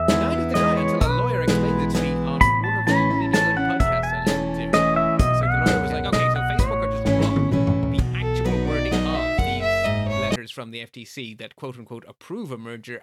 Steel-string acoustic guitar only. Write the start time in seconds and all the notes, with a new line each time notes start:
Already playing: E2
0.08 E3 G#3 B3 E4
0.32 B3 E4
0.55 E3 G#3 B3 E4
1.02 B2
1.48 E3 G#3 B3 E4
1.94 E3 G#3 B3 E4
2.41 A2
2.87 E3 A3 C#4 E4
3.10 C#4 E4
3.33 E3 A3 C#4 E4
3.56 C#4 E4
3.80 E2
4.26 E3 A3 C#4 E4
4.73 E3 A3 C#4 E4
5.20 B2
5.66 F#2
6.13 B2
6.60 A2
7.06 E3 A3 C#4 E4
7.29 C#4 E4
7.52 E3 A3 C#4 E4
7.98 B2
8.45 F#3 B3 D#4 F#4
8.68 D#4 F#4
8.91 F#3 B3 D#4 F#4
9.15 D#4 F#4
9.38 F#2
9.85 G#2
10.32 F#2